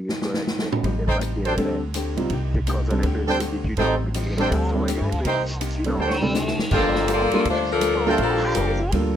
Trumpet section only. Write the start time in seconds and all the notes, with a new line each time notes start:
1.07 D#4 A4 C5 G5
1.45 D4 A4 C5 G5
3.28 D4 A4 C5 G5
3.78 D#4 A4 C5 G5
4.39 D4 A4 C5 G5
5.25 D#4 A#4 C5 G5
5.99 D4 A4 C5 G5
6.71 F4 G4 A4 G5
8.06 F4 A4 A#4 G5